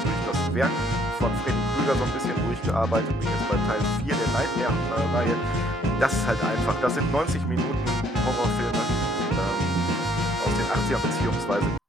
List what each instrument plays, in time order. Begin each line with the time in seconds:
0.04 fingered electric bass A#1, baritone saxophone A#2, clean electric guitar D#3 G#3 C#4 F4 C5, tenor saxophone A#3, trumpet A#4, open hi-hat, high conga, low conga, shekere
0.20 tine electric piano C4 C#4 F4 G#4, snare, closed hi-hat
0.33 fingered electric bass F2, baritone saxophone G#2, clean electric guitar C#3, tenor saxophone G#3, trumpet G#4, closed hi-hat, shekere
0.51 high conga
0.62 baritone saxophone A#2, clean electric guitar D#3 G#3 C#4 F4 C5, tenor saxophone A#3, trumpet A#4, snare, closed hi-hat, high conga, shekere
0.79 fingered electric bass G#1
0.91 clean electric guitar F3, closed hi-hat, shekere
1.20 fingered electric bass A#1, baritone saxophone G#2, clean electric guitar G#3 C#4 F4 C5, tine electric piano C4 C#4 F4 G#4, trumpet G#4, kick, closed hi-hat, low conga, shekere
1.24 tenor saxophone G#3
1.37 closed hi-hat
1.48 fingered electric bass A#1, clean electric guitar G#3, kick, closed hi-hat, shekere
1.78 clean electric guitar D#3 G#3 C#4 F4 C5, muted fingered electric bass stroke, snare, closed hi-hat, high conga, shekere
1.94 fingered electric bass G#1, tine electric piano C4 C#4 F4 G#4, kick, snare, closed hi-hat
2.06 kick, closed hi-hat, shekere
2.24 clean electric guitar F3, muted fingered electric bass stroke, snare
2.35 fingered electric bass A#1, clean electric guitar D#3 G#3 F4 C5, open hi-hat, high conga, low conga, shekere
2.53 clean electric guitar C#4 F4
2.63 fingered electric bass F2, clean electric guitar C#3, kick, closed hi-hat, shekere
2.82 snare, high conga
2.93 clean electric guitar D#3 G#3 C#4 F4 C5, tine electric piano C4 C#4 F4 G#4, snare, closed hi-hat, high conga, shekere
3.10 fingered electric bass G#1, clean electric guitar F4 C5, kick
3.22 clean electric guitar F3, closed hi-hat, shekere
3.26 baritone saxophone A#2, tenor saxophone A#3, trumpet A#4
3.39 tine electric piano C4 C#4 F4 G#4, snare
3.51 fingered electric bass A#1, baritone saxophone G#2, clean electric guitar G#3 C#4 F4 C5, trumpet G#4, kick, closed hi-hat, high conga, low conga, shekere
3.55 tenor saxophone G#3
3.68 closed hi-hat
3.80 fingered electric bass A#1, baritone saxophone G#2, clean electric guitar G#3, kick, closed hi-hat, shekere
3.84 tenor saxophone G#3, trumpet G#4
3.99 low conga
4.09 baritone saxophone A#2, clean electric guitar D#3 G#3 C#4 F4 C5, tenor saxophone A#3, trumpet A#4, muted fingered electric bass stroke, snare, closed hi-hat, high conga, shekere
4.26 fingered electric bass G#1, tine electric piano C4 C#4 F4 G#4, kick, snare, closed hi-hat
4.37 tine electric piano C4 C#4 F4 G#4, kick, closed hi-hat, shekere
4.55 clean electric guitar F3, muted fingered electric bass stroke, snare
4.68 fingered electric bass A#1, baritone saxophone F2, clean electric guitar D#3 G#3 C#4 F4 C5, tenor saxophone F3, trumpet F4, snare, open hi-hat, high conga, low conga, shekere
4.83 tine electric piano C4 C#4 F4 G#4, closed hi-hat
4.96 fingered electric bass F2, baritone saxophone G#2, clean electric guitar C#3, tenor saxophone G#3, trumpet G#4, closed hi-hat, shekere
5.14 snare, high conga
5.25 baritone saxophone F2, clean electric guitar D#3 G#3 C#4 F4 C5, tenor saxophone F3, trumpet F4, snare, closed hi-hat, high conga, shekere
5.42 fingered electric bass G#1, clean electric guitar C#4 C5, snare
5.54 clean electric guitar F3, closed hi-hat, shekere
5.83 fingered electric bass A#1, baritone saxophone F2, tenor saxophone F3, clean electric guitar G#3 C#4 F4 C5, tine electric piano C4 C#4 F4 G#4, trumpet F4, kick, closed hi-hat, high conga, low conga, shekere
6.01 closed hi-hat
6.12 fingered electric bass A#1, clean electric guitar G#3, kick, snare, closed hi-hat, shekere
6.29 low conga
6.41 clean electric guitar D#3 G#3 C#4 F4 C5, muted fingered electric bass stroke, snare, closed hi-hat, high conga, shekere
6.58 fingered electric bass G#1, tine electric piano C4 C#4 F4 G#4, kick, snare, closed hi-hat
6.70 kick, closed hi-hat, shekere
6.87 clean electric guitar F3, muted fingered electric bass stroke, snare
6.99 fingered electric bass A#1, clean electric guitar D#3 C#4 F4 C5, muted clean electric guitar stroke, open hi-hat, high conga, low conga, shekere
7.15 clean electric guitar C#4 F4 C5
7.28 fingered electric bass F2, clean electric guitar C#3, kick, closed hi-hat, shekere
7.45 high conga
7.56 clean electric guitar D#3 G#3 C#4 F4 C5, tine electric piano C4 C#4 F4 G4, snare, closed hi-hat, high conga, shekere
7.73 fingered electric bass G#1, clean electric guitar C#4 F4 C5, kick, snare
7.86 baritone saxophone A#2, clean electric guitar F3, tenor saxophone A#3, trumpet A#4, closed hi-hat, shekere
8.02 tine electric piano C4 C#4 F4 G5, snare
8.15 fingered electric bass A#1, baritone saxophone G#2, clean electric guitar G#3 C#4 F4 C5, tenor saxophone G#3, trumpet G#4, muted clean electric guitar stroke, kick, closed hi-hat, low conga, shekere
8.31 closed hi-hat
8.44 fingered electric bass A#1, clean electric guitar G#3, kick, snare, closed hi-hat, shekere
8.72 baritone saxophone G#2, clean electric guitar D#3 G#3 C#4 F4 C5, tenor saxophone G#3, trumpet G#4, muted fingered electric bass stroke, snare, closed hi-hat, high conga, shekere
8.89 fingered electric bass G#1, tine electric piano C4 C#4 F4 G#4, kick, snare, closed hi-hat, high conga
9.01 tine electric piano C4 C#4 F4 A#4, kick, closed hi-hat, shekere
9.18 clean electric guitar F3, muted fingered electric bass stroke, snare
9.30 fingered electric bass A#1, baritone saxophone A#2, clean electric guitar D#3 G#3 C#4 F4 C5, tenor saxophone A#3, trumpet A#4, open hi-hat, high conga, low conga, shekere
9.46 tine electric piano C4 C#4 F4 A#4, clean electric guitar C#4 F4 C5, closed hi-hat
9.59 fingered electric bass F2, clean electric guitar C#3, closed hi-hat, shekere
9.75 snare, high conga
9.88 clean electric guitar D#3 G#3 C#4 F4 C5, snare, closed hi-hat, high conga, shekere
10.05 fingered electric bass G#1
10.17 clean electric guitar F3, snare, closed hi-hat, shekere
10.45 fingered electric bass A#1, clean electric guitar G#3 C#4 C5, tine electric piano C4 C#4 F4 G#4, muted clean electric guitar stroke, kick, snare, closed hi-hat, low conga, shekere
10.62 closed hi-hat
10.75 fingered electric bass A#1, clean electric guitar G#3, kick, closed hi-hat, shekere
11.03 clean electric guitar D#3 G#3 C#4 F4 C5, muted fingered electric bass stroke, snare, closed hi-hat, high conga, shekere
11.19 fingered electric bass G#1, tine electric piano C4 C#4 F4 G#4, kick, snare, closed hi-hat, high conga
11.32 kick, closed hi-hat, shekere
11.48 clean electric guitar F3, muted fingered electric bass stroke, snare
11.60 fingered electric bass A#1, clean electric guitar D#3 G#3 C#4 F4 C5, snare, open hi-hat, high conga, low conga, shekere